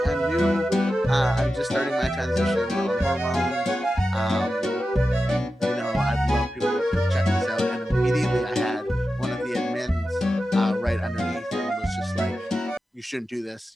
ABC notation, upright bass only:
X:1
M:3/4
L:1/8
Q:1/4=183
K:Em
V:1 name="Upright bass" clef=bass
E,,4 z2 | [K:Bm] B,,,4 z2 | E,,4 z2 | ^E,,4 z2 |
F,,4 z2 | B,,,4 z2 | C,,4 z2 | F,,4 z2 |
B,,,4 z2 | B,,,4 z2 | E,,4 z2 | ^E,,4 z2 |
F,,4 z2 |]